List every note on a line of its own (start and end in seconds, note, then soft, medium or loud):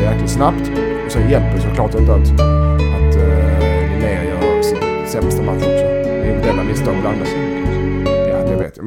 0.00 1.12 A1 loud
0.00 2.38 A2 medium
0.00 2.34 C#3 medium
0.00 0.76 A3 medium
0.00 1.55 C#4 medium
0.00 2.34 C#4 medium
0.00 0.34 E4 medium
0.00 1.15 E4 medium
0.00 0.35 A4 medium
0.00 0.79 B4 medium
0.35 1.15 E4 medium
0.35 1.97 A4 medium
0.75 2.78 A3 medium
0.75 1.56 A3 medium
0.75 1.94 A4 medium
1.16 1.93 A1 loud
1.16 2.46 E4 medium
1.16 1.96 E4 medium
1.57 2.36 A3 medium
1.57 2.46 C#4 medium
1.97 2.35 C#2 medium
1.97 2.37 E4 medium
1.97 2.38 A4 medium
2.38 2.95 D2 loud
2.38 5.30 D3 loud
2.38 5.18 D3 loud
2.38 5.18 D3 medium
2.38 5.18 D4 medium
2.38 5.63 A4 medium
2.38 2.76 D5 loud
2.78 4.81 A3 medium
2.78 3.60 A3 medium
2.78 3.60 B4 loud
2.99 5.23 D2 loud
3.19 4.40 D4 medium
3.19 4.00 D4 medium
3.61 4.40 A3 medium
3.61 4.41 A4 loud
4.00 5.66 F#3 medium
4.00 5.19 D4 medium
4.41 5.20 A3 medium
4.41 5.30 D4 medium
4.41 4.72 G#4 medium
4.75 4.81 B4 medium
4.81 5.66 A3 medium
4.81 5.21 F#4 medium
4.81 5.62 A4 loud
5.21 6.19 F#1 loud
5.21 5.62 F#2 medium
5.21 8.63 C#3 medium
5.21 6.02 F#3 medium
5.21 8.63 C#4 loud
5.62 8.63 F#2 medium
5.62 6.43 C#4 medium
5.62 6.84 G#4 medium
5.62 6.43 C#5 loud
6.04 6.83 F#3 medium
6.04 8.05 A3 medium
6.23 7.61 F#1 loud
6.43 7.23 C#4 medium
6.43 7.65 C#4 medium
6.43 7.25 B4 loud
6.84 7.63 F#3 medium
7.24 8.63 F#3 medium
7.24 8.04 C#4 medium
7.24 8.05 A4 medium
7.65 8.45 F#1 loud
7.65 8.45 F#3 medium
7.65 8.63 C#4 medium
8.06 8.63 A3 medium
8.06 8.63 C#4 medium
8.06 8.63 C#5 loud
8.45 8.63 A1 medium
8.45 8.63 F#3 medium
8.45 8.63 G#4 medium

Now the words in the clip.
det jäkligt snabbt. Och sen hjälper det såklart inte att, att uh, Linnéa gör sin sämsta match också. Det är individuella misstag blandat. Någonsin kanske. Ja, det vet jag.